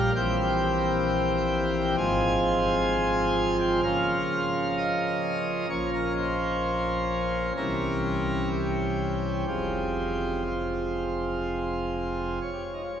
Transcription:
Already playing: A#1 A#2 G3 A#3 G4 F5
0.16 A#1 A#2 E3 C4 G4 G5
1.97 G#1 G#2 F3 C4 F4 G#5
3.61 G5
3.83 C#3 F3 A#3 F4 F5
4.78 D#5
5.69 A#1 A#2 F3 A#3 C#4 C#5
5.94 A#4
6.17 C5
7.57 C2 C3 E3 G3 C#4 A#4
8.51 G4
9.48 F1 F2 F3 G#3 C4 G4
10.46 F4
12.42 C#5
12.54 G4
12.63 F4
12.74 D#4
12.83 F4

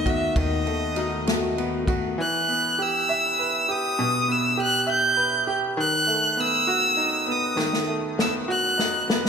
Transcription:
Already playing: D#2 D#3 A3 B3 D#4 D#5
0.06 A3 B3 F#4 E5, kick, ride
0.36 D#2 D#3 A3 B3 F#4 D#5, kick, ride
0.66 A3 B3 F#4, ride
0.95 D#3 A3 B3 D#4 F#4, ride
1.26 D#3 A3 B3 F#4, snare, ride
1.56 D#3 A3 B3 F#4, ride
1.86 A3 B3 F#4, kick, ride
2.18 E3 F#6
2.48 B3
2.79 G4 E6
3.09 E5
3.39 B4
3.69 G4 D#6
3.99 B2
4.28 B3 E6
4.58 G4
4.62 F#6
4.87 E5
4.91 G6
5.17 B4
5.47 G4
5.77 D#3 F#6
6.07 A3
6.37 B3 E6
6.67 F#4
6.97 D#4
7.26 B3
7.31 D#6
7.57 D#3, snare
7.73 snare
7.87 A3
8.18 B3 E6, snare
8.48 F#4 F#6
8.78 D#4, snare
9.08 B3, snare
9.25 snare

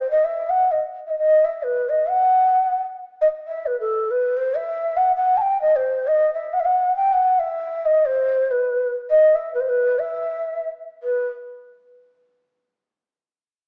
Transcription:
0.10 D#5
0.24 E5
0.49 F#5
0.71 D#5
1.06 D#5 E5
1.18 D#5
1.44 E5
1.62 B4
1.89 D#5
2.09 F#5
3.21 D#5
3.47 E5
3.66 B4
3.79 A4
4.10 B4
4.36 C5
4.56 E5
4.96 F#5
5.16 F#5
5.37 A5
5.41 G5
5.61 D#5
5.76 C5
6.07 D#5
6.34 E5
6.53 F#5
6.60 E5
6.65 F#5
6.96 G5
7.12 F#5
7.39 E5
7.85 D#5
8.05 C5
8.50 B4
9.10 D#5
9.35 E5
9.54 B4
9.60 C5
9.69 B4
9.98 E5
11.03 B4

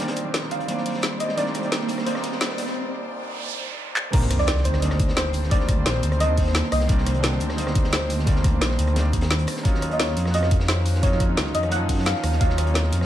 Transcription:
Already playing: D2 D#3 G3 A#3 D#4 C5 D5 G5, riser
0.00 G3 A#3 C4 D4
0.08 snare, closed hi-hat
0.16 closed hi-hat
0.22 D#3 G3 A#3
0.27 C4 D4
0.34 A#1, snare, closed hi-hat
0.43 snare
0.51 D2 F5, closed hi-hat
0.60 closed hi-hat
0.65 C2 D#3 G3 A#3, closed hi-hat
0.70 C4 D4
0.77 snare
0.86 closed hi-hat, open hi-hat
0.94 snare
1.02 snare, closed hi-hat
1.20 D#5, closed hi-hat
1.29 snare
1.36 C2 D#3 G3 A#3 C4 D4 D5, closed hi-hat
1.46 snare
1.54 cross-stick, closed hi-hat
1.60 D#3 G3 A#3, closed hi-hat
1.65 C4 D4
1.72 snare, closed hi-hat
1.80 snare
1.88 D2, closed hi-hat, open hi-hat
1.98 cross-stick, snare
2.03 G3 A#3 D#4 C5, closed hi-hat
2.08 C4 D4
2.15 cross-stick, snare
2.24 closed hi-hat
2.32 snare
2.41 snare, closed hi-hat
2.50 snare
2.58 closed hi-hat, open hi-hat
2.66 snare
2.75 noise sweep
3.96 clap
4.12 C2 D#3 G3 A#3 C4 D4 A#4 C5, kick, closed hi-hat, crash, sub drop
4.22 snare
4.31 cross-stick, closed hi-hat
4.36 D#3 G3 A#3 D5, closed hi-hat
4.41 C4 D4
4.47 snare, closed hi-hat
4.57 snare
4.64 D2 C5, closed hi-hat
4.73 cross-stick, snare
4.79 G3 A#3 D#4, closed hi-hat
4.84 C4 D4
4.90 cross-stick, snare
5.00 kick, closed hi-hat
5.08 snare
5.17 C5, snare, closed hi-hat
5.25 snare
5.33 closed hi-hat, open hi-hat
5.43 snare
5.50 D#3 G3 A#3 C4 D4 D5, kick, closed hi-hat
5.60 snare
5.68 kick, cross-stick, closed hi-hat
5.74 D#3 G3 A#3
5.79 C4 D4
5.86 A#1 C5, snare, closed hi-hat
5.94 snare
6.03 D2, closed hi-hat
6.12 cross-stick, closed hi-hat
6.17 D#3 G3 A#3 D#5, closed hi-hat
6.22 D3 C4
6.29 D#2
6.37 kick, closed hi-hat, open hi-hat
6.46 snare
6.55 snare, closed hi-hat
6.63 snare
6.72 C2 D#5, cross-stick, closed hi-hat, open hi-hat
6.80 snare
6.88 C2 D#3 G3 A#3 C4 D4, kick, closed hi-hat
6.98 snare
7.06 cross-stick, closed hi-hat
7.12 D#3 G3 A#3, closed hi-hat
7.17 D3 C4
7.23 snare, closed hi-hat
7.32 snare
7.40 D2, closed hi-hat
7.49 cross-stick, snare
7.55 G3 A#3 D#4, closed hi-hat
7.60 C4
7.67 cross-stick, snare
7.75 kick, closed hi-hat
7.84 snare
7.93 snare, closed hi-hat
8.02 snare
8.10 closed hi-hat, open hi-hat
8.19 snare
8.25 D#3 G3 A#3 C4 D4, kick, closed hi-hat
8.36 snare
8.44 kick, cross-stick, closed hi-hat
8.50 D#3 G3 A#3
8.55 C4 D4
8.61 A#1, snare, closed hi-hat
8.71 snare
8.79 D2, closed hi-hat
8.87 cross-stick, closed hi-hat
8.93 D#3 G3 A#3, snare, closed hi-hat
8.98 C4 D4
9.13 D#2, kick, closed hi-hat
9.21 snare, closed hi-hat
9.31 snare, closed hi-hat
9.39 closed hi-hat
9.47 cross-stick, closed hi-hat, open hi-hat
9.56 snare
9.63 D#2 D#3 F#3 A#3 C#4 D#4 F4, kick, closed hi-hat
9.74 snare
9.82 cross-stick, closed hi-hat
9.88 F#3 A#3 C#4, closed hi-hat
9.93 D#4 F4 D#5
10.00 C#5, snare, closed hi-hat
10.07 snare
10.17 F2, closed hi-hat
10.25 cross-stick, snare
10.31 A#3 C#4 F#4 D#5, closed hi-hat
10.35 D#4 F4
10.43 cross-stick, snare
10.51 kick, closed hi-hat
10.60 snare
10.68 C5, snare, closed hi-hat
10.78 snare
10.86 closed hi-hat, open hi-hat
10.95 snare
11.02 F#3 A#3 C#4 D#4 F4 C#5, kick, closed hi-hat
11.12 snare
11.20 kick, cross-stick, closed hi-hat
11.26 F#3 A#3 C#4
11.30 D#4 F4
11.37 C#2, snare, closed hi-hat
11.46 snare
11.55 F2 D#5, closed hi-hat
11.63 cross-stick, closed hi-hat
11.69 F#3 A#3 C#4 F#5, closed hi-hat
11.73 F3 D#4
11.80 F#2
11.89 kick, closed hi-hat, open hi-hat
11.98 snare
12.06 F5, snare, closed hi-hat
12.15 snare
12.23 D#2, cross-stick, closed hi-hat, open hi-hat
12.32 snare
12.39 D#2 F#3 A#3 C#4 D#4 F4 F5, kick, closed hi-hat
12.49 snare
12.58 cross-stick, closed hi-hat
12.64 F#3 A#3 C#4, closed hi-hat
12.68 D#4 F4
12.74 snare, closed hi-hat
12.83 snare
12.93 F2, closed hi-hat
13.01 cross-stick, snare

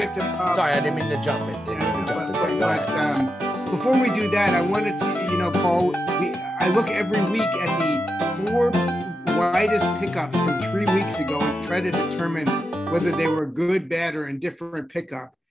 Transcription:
Already playing: E2 B3 G5
0.19 E3 G3 B3 E4 B4 E5 G5
0.34 B3
0.46 B2 E4 E5
0.61 G4
0.73 E3 G3 B3 E4 B4 G5
0.87 B3 E4
1.00 A2 E4 A5
1.14 C#4
1.27 E3 A3 C#4 E4 C#5 A5
1.41 E4
1.53 E2 A3
1.68 G4
1.80 E3 A3 C#4 E4 A4 C#5 A5
1.94 C#4 E4 G4
2.07 D3 D4 F#5
2.33 D3 A3 D4 F#4 D5 E5 A5
2.47 D4 F#4 D5
2.60 A2 A3 F#5
2.75 D4 E5
2.87 D3 A3 D4 F#4 D5 A5
3.01 D4 F#5
3.14 G2 D4 G5
3.28 B3
3.40 D3 G3 B3 G4 D5 G5
3.54 B3 D4 G4
3.66 D3 G3
3.80 G4
3.92 D3 G3 B3 G4 D5 G5
4.06 B3 G4 E5
4.19 G2 D5
4.46 D3 G3 B3 D4 G4 D5 G5
4.74 D3 G5
5.00 D3 G3 B3 D4 G4 D5 G5
5.15 E5
5.27 G2 D5
5.53 D3 G3 B3 D4 G4 D5 G5
5.67 B3 G4
5.80 D3
5.94 G5
6.07 D3 G3 B3 D4 G4 D5 G5
6.21 B3 G4
6.34 C3 G5
6.60 E3 G3 C4 E4 C5 G5 A5
6.74 G5
6.87 G2 E5
7.13 E3 G3 C4 E4 C5 D5 G5
7.27 C4 E4 C5
7.39 C3 E5
7.54 D5
7.66 E3 G3 C4 E4 C5 G5
7.80 C4 E4 E5
7.93 G2
8.08 G5
8.19 E3 G3 C4 E4 C5 G5
8.47 F2 G5
8.73 F3 A3 C4 F4 C5 A5
8.88 C4 F4 G5
9.00 C3
9.27 F3 A3 C4 F4 C5 F5 A5
9.41 C4 F4
9.53 F2 E5
9.68 F5
9.80 F3 A3 C4 F4 C5 A5
9.94 C4 F4
10.07 C3
10.33 F3 A3 C4 F4 C5 A5
10.47 C4 F4 F5
10.59 A2 E5
10.85 E3 A3 C#4 E4 C#5 A5
11.01 G5
11.13 E2 E5
11.28 C#5
11.39 E3 A3 C#4 E4 C#5 A5
11.67 G2 B4
11.92 D3 G3 B3 D4 G4 D5 G5
12.19 D3
12.46 D3 G3 B3 D4 G4 D5 G5
12.60 B3 G4
12.73 G2 D4
12.87 G4
12.99 D3 G3 B3 G4
13.13 G4
13.25 A2 B4

